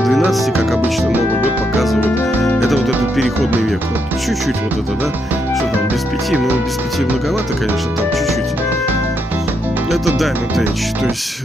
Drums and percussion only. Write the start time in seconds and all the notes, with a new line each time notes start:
0.11 pandeiro
0.24 pandeiro
0.39 pandeiro
0.55 pandeiro
0.71 pandeiro
0.84 pandeiro
0.98 pandeiro
1.14 pandeiro
1.30 pandeiro
1.43 pandeiro
1.57 pandeiro
1.74 pandeiro
1.90 pandeiro
2.03 pandeiro
2.17 pandeiro
2.34 pandeiro
2.49 pandeiro
2.63 pandeiro
2.77 pandeiro
2.93 pandeiro
3.08 pandeiro
3.22 pandeiro
3.36 pandeiro
3.53 pandeiro
3.68 pandeiro
3.81 pandeiro
3.95 pandeiro
4.11 pandeiro
4.27 pandeiro
4.40 pandeiro
4.54 pandeiro
4.71 pandeiro
4.87 pandeiro
5.00 pandeiro
5.14 pandeiro
5.31 pandeiro
5.47 pandeiro
5.60 pandeiro
5.74 pandeiro
5.90 pandeiro
6.06 pandeiro
6.19 pandeiro
6.33 pandeiro
6.50 pandeiro
6.65 pandeiro
6.79 pandeiro
6.93 pandeiro
7.10 pandeiro
7.25 pandeiro
7.38 pandeiro
7.52 pandeiro
7.69 pandeiro
7.84 pandeiro
7.98 pandeiro
8.12 pandeiro
8.29 pandeiro
8.44 pandeiro
8.58 pandeiro
8.72 pandeiro
8.88 pandeiro
9.04 pandeiro
9.17 pandeiro
9.31 pandeiro
9.48 pandeiro
9.63 pandeiro
9.77 pandeiro
9.91 pandeiro
10.07 pandeiro
10.22 pandeiro
10.35 pandeiro
10.50 pandeiro
10.66 pandeiro
10.82 pandeiro
10.95 pandeiro
11.09 pandeiro